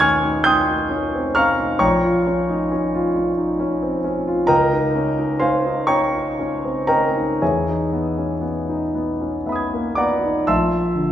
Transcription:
Already playing: D#2 C#4 D#4 G5 C6 D#6 G6
0.00 C#4 G#5 C#6 F6 G#6
0.25 D#4
0.44 C#4 G5 C6 D#6 G6
0.68 D#4
0.89 C#4
1.15 C4
1.35 C#4 F5 A#5 C#6 F6
1.60 D#4
1.79 A#1 C#5 G5 A#5 C#6
2.03 F4
2.27 C#4
2.49 D#4
2.72 C#4
2.95 F4
3.16 C#4
3.38 D#4
3.60 C#4
3.83 C4
4.04 C#4
4.27 F4
4.47 C#2 A#4 D#5 G5 A#5
4.72 D#4
4.95 C#4
5.19 D#4
5.40 C#4 C5 F5 G#5 C6
5.66 D#4
5.87 C#4 C#5 G5 A#5 C#6
6.14 D#4
6.39 C#4
6.65 C4
6.87 C#4 A#4 D#5 G5 A#5
7.17 D#4
7.42 E2 G#4 C#5 E5 G#5
7.68 D#4
7.93 B3
8.18 C#4
8.41 B3
8.69 D#4
8.95 B3
9.21 C#4
9.46 B3 E5 B5
9.52 D#6 G#6
9.73 A#3
9.95 B3 D5 F#5 A#5 D6
10.25 D#4
10.47 A#1 E5 A5 C6 E6
10.95 D3

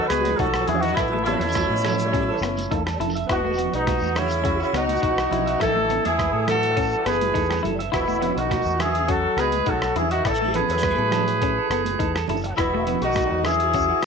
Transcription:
Already playing: F#4
0.07 C#2 G#3 F#4 G#4 B4, cross-stick, closed hi-hat
0.12 B3
0.25 closed hi-hat, high conga
0.36 B1 D#4 F#4 A4, kick, closed hi-hat
0.40 F#3
0.54 F#4, cross-stick
0.66 E2 E3 E4 F#4 G#4, closed hi-hat, low conga
0.80 D#3 D#4 F#4 E5, closed hi-hat
0.95 A1 B2 B3 E4 A4, kick, cross-stick, closed hi-hat
1.12 A3 A4
1.24 B2 B3 C#4 E4 A4, closed hi-hat, low conga
1.39 E2 A4, closed hi-hat
1.55 A4, kick, cross-stick, closed hi-hat, high conga
1.69 A2
1.85 A4, cross-stick, closed hi-hat, low conga
2.00 closed hi-hat
2.13 C#4 A4, kick, closed hi-hat
2.28 A4
2.41 F#1 B3, cross-stick, closed hi-hat
2.58 closed hi-hat, high conga
2.71 E2 D#4 A4, kick, closed hi-hat
2.86 A4, cross-stick
2.99 F1 E4 A4, closed hi-hat, low conga
3.15 E5, closed hi-hat
3.29 E1 B2 B3 E4 F#4, kick, cross-stick, closed hi-hat
3.44 A3 F#4
3.58 B3 F#4, closed hi-hat, low conga
3.73 B1 B2 B3 D#4 F#4, closed hi-hat
3.87 F#4, kick, cross-stick, closed hi-hat, high conga
4.01 E2 F#4
4.15 C#3 C#4 E4 F#4, cross-stick, closed hi-hat, low conga
4.31 closed hi-hat
4.44 C#4 F#4, kick, closed hi-hat
4.60 C#3 C#4 E4 F#4
4.73 C#2 B2 B3 D#4 F#4, cross-stick, closed hi-hat
4.88 closed hi-hat, high conga
5.02 B1 D#4 F#4, kick, closed hi-hat
5.17 F#4, cross-stick
5.31 B1 E4, closed hi-hat, low conga
5.46 E5, closed hi-hat
5.60 A1 E3 E4 A4, kick, cross-stick, closed hi-hat, low conga
5.75 A3, muted clean electric guitar stroke
5.89 B3 A4, closed hi-hat, low conga
6.04 E2 E3 E4 G#4 A4, closed hi-hat, high conga
6.18 B4, kick, cross-stick, closed hi-hat, high conga
6.33 A2 A4
6.47 E3 F#4 A4, cross-stick, closed hi-hat, low conga
6.63 closed hi-hat
6.76 C#4 A4, kick, closed hi-hat
6.91 A4
7.05 F#1 E3 B3 G#4 A4 B4, cross-stick, closed hi-hat
7.21 closed hi-hat, high conga
7.34 E2 D#4 A4, kick, closed hi-hat
7.49 A4, cross-stick, high conga
7.63 F#1 E4 A4, closed hi-hat, low conga
7.79 E5, closed hi-hat
7.92 E1 B3 E4 F#4, kick, cross-stick, closed hi-hat
7.96 B2
8.08 A3 F#4
8.21 B3 F#4, closed hi-hat, low conga
8.36 B1 D#3 D#4 F#4, closed hi-hat
8.50 F#4, kick, cross-stick, closed hi-hat, high conga
8.65 E2 F#4
8.78 E4 F#4 G#4, cross-stick, closed hi-hat, low conga
8.82 E3
8.95 closed hi-hat
9.08 C#4 F#4 A4, kick, closed hi-hat
9.13 F#3
9.36 C#2 G#3 B3 F#4 G#4 B4, cross-stick, closed hi-hat
9.52 closed hi-hat, high conga
9.66 B1 F#3 D#4 F#4 A4, kick, closed hi-hat
9.82 F#4, cross-stick
9.95 E2 E3 E4 G#4, closed hi-hat, low conga
10.11 D#3 D#4 F#4 E5, closed hi-hat
10.25 A1 E3 E4 A4, kick, cross-stick, closed hi-hat
10.40 A3 A4
10.54 E3 B3 G#4 A4 B4, closed hi-hat, low conga
10.69 E2 A4, closed hi-hat
10.82 B4, kick, cross-stick, closed hi-hat, high conga
10.98 A2 A4
11.11 A4, cross-stick, closed hi-hat, low conga
11.28 closed hi-hat
11.41 C#4 A4, kick, closed hi-hat
11.57 A4
11.70 F#1 B3 A4, cross-stick, closed hi-hat
11.85 closed hi-hat, high conga
11.99 E2 D#4 A4, kick, closed hi-hat
12.15 A4, cross-stick
12.28 F#1 E4 A4, closed hi-hat, low conga
12.44 muted clean electric guitar stroke, closed hi-hat
12.57 E1 B2 B3 E4 F#4, kick, cross-stick, closed hi-hat
12.73 A3 F#4
12.87 B3 F#4, closed hi-hat, low conga
13.01 B1 D#3 D#4 F#4, closed hi-hat
13.15 F#4, kick, cross-stick, closed hi-hat, high conga
13.31 E2 F#4
13.44 E3 E4 G#4, cross-stick, closed hi-hat, low conga
13.60 closed hi-hat
13.73 C#4 F#4, kick, closed hi-hat
13.90 F#4

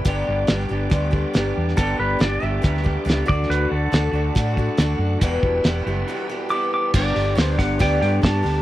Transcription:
Already playing: B4 G5
0.05 G1 G2 D3 G3 B3 D4 G4 D6, kick, closed hi-hat
0.27 G1 G3 B3 D4 G4
0.47 G1 G3 B3 D4 G4, snare, closed hi-hat
0.60 snare
0.70 G1 G3 B3 D4 G4
0.90 D2 G2 D3 G3 B3 D4 G4, kick, closed hi-hat
1.12 G3 B3 D4 G4, kick
1.33 G1 G3 B3 D4 G4, snare, closed hi-hat
1.57 E2
1.68 snare
1.77 G1 G2 D3 G3 B3 D4 G4 A4, kick, closed hi-hat
1.98 G1 G3 B3 D4 G4 B4
2.20 G1 G3 B3 D4 G4 D5, snare, closed hi-hat
2.42 G1 G3 B3 D4 G4 E5
2.62 D2 G2 D3 G3 B3 D4 G4, kick, closed hi-hat
2.77 snare
2.83 G3 B3 D4 G4, kick
3.04 C#2 G3 B3 D4 G4
3.09 snare, closed hi-hat
3.27 D2 D3 A3 D4 F#4 A4 D5 F#5, kick
3.43 snare
3.48 D2 D3 A3 D4 F#4 B4, closed hi-hat
3.70 D2 A3 D4 F#4 A4
3.91 D2 D3 A3 D4 F#4, snare, closed hi-hat
4.11 D2 A3 D4 F#4
4.35 A2 D3 A3 D4 F#4, kick, closed hi-hat
4.54 A3 D4 F#4, kick
4.58 F#4
4.77 D2 D3 A3 D4 F#4, snare, closed hi-hat
4.99 F#2
5.19 E1 E2 B2 E3 G3 B3 E4 B4 G5 E6, kick, closed hi-hat
5.23 G4
5.41 E1 E3 G3 B3 E4, kick
5.64 E1 E3 G3 B3 E4 G4, snare, closed hi-hat
5.83 F#1 E3 G3 B3 E4 G4
6.05 E2 B2 E3 G3 B3 E4
6.10 G4
6.27 E3 G3 B3 E4 G4
6.50 E3 G3 B3 E4 G4 D6
6.74 D6
6.94 G1 G2 D3 G3 B3 D4 G4 B4 D5 D6, kick, crash
7.14 G1 G3 B3 D4 G4, open hi-hat
7.37 D2 G2 D3 G3 B3 D4 G4 C5, snare, open hi-hat
7.57 G1 G3 B3 D4 G4 F#5, kick, open hi-hat
7.79 D2 G2 D3 G3 B3 D4 G4 G5, kick, open hi-hat
8.00 G2 D3 G3 B3 D4 G4 G5, open hi-hat
8.23 G2 G3 B3 D4 G4 A5, kick, snare, open hi-hat
8.43 D2 G3 B3 D4 G4, open hi-hat

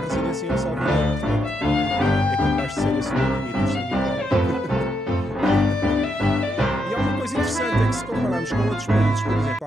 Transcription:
Already playing: B4
0.09 C2 C3 F3 A3 C4 F4 A4
0.48 C2 C3 F3 A3 C4 F4 A4
0.69 B1 C2
0.77 C2
0.81 C#2 F3
0.85 D2 D3 A3 D4 F4 A4 D5
1.22 A1 A2 F3 A3 D4 F4 A4
1.44 E5
1.61 D2 D3 F3 A3 D4 F4 A4 F5
1.83 F1 E2
1.91 F2
1.96 G1 F#2 G2 D3 G3 B3 G4
2.01 G1 B3 D4 G4 G5
2.38 D2 D3 G3 B3 D4 G4
2.58 E5
2.76 G1 G2 D3 G3 B3 D4 G4 D5
2.98 A1 A#1
3.06 A#1
3.11 B1 C2 C3 E3 G3 C4 G4
3.16 C2 C4 E4 G4 E5
3.54 G1 G2 E3 G3 C4 E4 G4
3.75 F5
3.91 C2 C3 E3 G3 C4 E4 G4 D5
4.22 C5
4.30 F2 F3 A3 C4 F4 A4 B4
4.68 C2 C3 F3 A3 C4 F4 A4
5.06 F2 F3 A3 C4 F4 A4
5.27 F1 E2
5.35 F2 F#2
5.42 G1 G2 E3 B3 D4 E4 G4
5.47 D5
5.82 D2 D3 E3 B3 D4 E4 G4
6.04 E5
6.20 G1 G2 E3 B3 D4 E4 G4
6.43 D5
6.58 C2 C3 E3 G3 C4 E4 G4
6.62 C5
6.96 G1 G2 E3 G3 C4 E4 G4
7.34 E2 E3 B3 D4 E4 G#4
7.39 D5
7.54 E4 E5
7.59 E4
7.72 A1 A2 E3 B3 C4 A4
7.92 F4 F5
7.97 F4
8.12 E1 E2 E3 B3 C4 E4 A4 E5
8.31 A4 A5
8.50 A1 A2 E3 B3 C4 G#4 A4 G#5
8.70 F4 F5
8.88 G#1 G#2 E3 G#3 B3 E4 G#4 E5
9.25 G#1 G#2 E3 G#3 B3 E4 G#4 E5
9.35 F4 F5
9.42 E4 E5

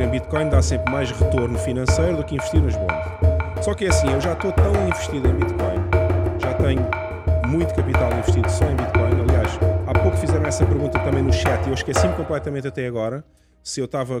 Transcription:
0.02 bombo rim, cowbell, djembe slap, djembe tone
0.36 bombo rim, cowbell
0.53 bombo low, djembe slap, djembe tone, djembe bass
0.71 cowbell
0.87 bombo rim, cowbell
1.04 djembe slap, djembe tone
1.20 bombo low, cowbell, djembe bass
1.38 bombo rim
1.55 cowbell, djembe slap, djembe tone
1.88 bombo rim, bombo low, cowbell, djembe bass
2.04 cowbell, djembe slap, djembe tone
2.21 djembe slap
2.39 bombo rim, cowbell
2.56 bombo low, djembe slap, djembe tone
2.74 cowbell
2.89 bombo rim, cowbell
3.06 djembe slap, djembe tone
3.22 bombo low, cowbell, djembe bass
3.40 bombo rim
3.57 cowbell, djembe slap, djembe tone
3.90 bombo rim, bombo low, cowbell, djembe bass
4.07 bombo rim, cowbell, djembe slap, djembe tone
4.24 djembe slap
4.40 bombo rim, cowbell
4.57 bombo low, djembe slap, djembe tone, djembe bass
4.74 cowbell, djembe slap
4.92 bombo rim, cowbell
5.09 djembe slap, djembe tone
5.24 bombo low, djembe slap, djembe tone, djembe bass
5.42 bombo rim, djembe tone
5.59 cowbell, djembe slap, djembe tone
5.76 djembe tone
5.93 bombo rim, bombo low, cowbell, djembe tone, djembe bass
6.10 bombo rim, cowbell, djembe slap, djembe tone
6.26 djembe tone
6.43 bombo rim, cowbell, djembe slap
6.59 bombo low, djembe slap, djembe tone, djembe bass
6.77 cowbell, djembe tone
6.93 bombo rim, cowbell
7.11 djembe slap, djembe tone
7.27 bombo low, cowbell, djembe slap, djembe bass
7.44 bombo rim
7.61 cowbell, djembe slap, djembe tone
7.78 djembe tone
7.94 bombo rim, bombo low, cowbell, djembe slap, djembe bass
8.11 bombo rim, cowbell, djembe slap, djembe tone
8.28 djembe bass
8.44 bombo rim, cowbell, djembe tone
8.61 bombo low, djembe slap, djembe tone, djembe bass
8.78 cowbell, djembe slap
8.95 bombo rim, cowbell, djembe bass
9.12 djembe slap, djembe tone
9.28 bombo low, cowbell, djembe slap, djembe bass
9.45 bombo rim, djembe slap
9.61 cowbell, djembe slap, djembe tone, djembe bass
9.95 bombo rim, bombo low, cowbell, djembe tone, djembe bass
10.12 bombo rim, cowbell, djembe slap, djembe tone
10.29 djembe tone
10.45 bombo rim, cowbell, djembe slap
10.61 bombo rim, bombo low, djembe slap, djembe tone, djembe bass
10.79 cowbell
10.95 bombo rim, cowbell, djembe tone
11.12 bombo rim, djembe tone, djembe bass
11.28 bombo low, cowbell, djembe bass
11.45 bombo rim, djembe slap, djembe bass
11.64 djembe slap
11.80 djembe slap
11.96 bombo low, cowbell, djembe slap, djembe bass

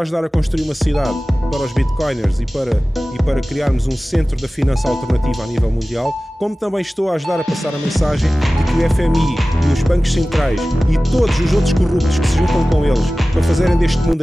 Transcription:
0.34 kick
0.58 open hi-hat
0.81 kick
0.94 A5
1.05 B3 E4 B4, open hi-hat
1.29 kick
1.42 B3 E4 B4
1.53 B5, open hi-hat
1.76 kick
2.00 open hi-hat
2.24 kick
2.48 open hi-hat
2.72 kick
2.96 B3 E4 B4, open hi-hat
3.19 kick
3.33 B3 E4 B4
3.43 open hi-hat
3.67 kick
3.91 open hi-hat
4.15 kick
4.38 open hi-hat
4.62 kick
4.76 A5
4.86 B3 E4 B4, open hi-hat
5.10 kick
5.23 B3 E4 B4
5.34 open hi-hat
5.58 kick
5.81 open hi-hat
6.05 A5
7.00 reverse cymbal
7.24 A5
7.38 A5
7.48 snare
7.85 snare
7.96 E1 E4, kick, closed hi-hat, crash
8.15 B4, open hi-hat
8.20 D2 F#5
8.33 closed hi-hat
8.43 E2, kick, clap, closed hi-hat
8.57 A5
8.67 E1 B3 E4 B4, clap, open hi-hat
8.76 E6
8.80 closed hi-hat
8.91 kick, closed hi-hat
9.04 E1 B3 E4 B4
9.15 B5, open hi-hat
9.28 closed hi-hat
9.38 kick, clap, closed hi-hat
9.52 E2, closed hi-hat
9.62 open hi-hat
9.76 E1, closed hi-hat
9.86 kick, closed hi-hat
10.10 open hi-hat
10.23 closed hi-hat
10.34 kick, clap, closed hi-hat
10.58 B3 E4 B4, open hi-hat
10.71 E1, closed hi-hat
10.81 kick, closed hi-hat
10.95 B3 E4 B4
11.05 open hi-hat
11.18 kick, closed hi-hat
11.29 kick, clap, closed hi-hat
11.42 F#1, closed hi-hat
11.53 open hi-hat
11.66 closed hi-hat
11.77 E1, kick, closed hi-hat
12.00 D2, open hi-hat
12.14 closed hi-hat
12.24 E2, kick, clap, closed hi-hat
12.38 A5
12.48 E1 B3 E4 B4, clap, open hi-hat
12.61 closed hi-hat
12.72 kick, closed hi-hat
12.85 E1 B3 E4 B4
12.96 open hi-hat
13.09 closed hi-hat
13.19 kick, clap, closed hi-hat
13.33 E2, closed hi-hat
13.43 open hi-hat
13.57 E1, closed hi-hat
13.67 A5, kick, closed hi-hat
13.91 open hi-hat
14.04 E1, closed hi-hat

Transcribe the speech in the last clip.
ajudar a construir uma cidade para os Bitcoiners e para e para criarmos um centro da finança alternativa a nível mundial, como também estou a ajudar a passar a mensagem de que o FMI e os bancos centrais e todos os outros corruptos que se juntam com eles para fazerem deste mundo